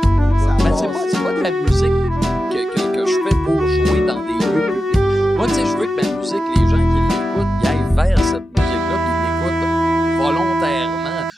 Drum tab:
CC |------------|------------|------------|------------|
HH |x---x---x---|x---x---x---|x---x---x---|x---x---x---|
SD |----o---o---|----o---o---|----o---o---|----o---o---|
BD |o-----------|o-----------|o-----------|o-----------|

CC |------------|---x--------|------------|
HH |x---x---x---|------------|------------|
SD |----o---o---|o-----------|------------|
BD |o-----------|o--o--------|------------|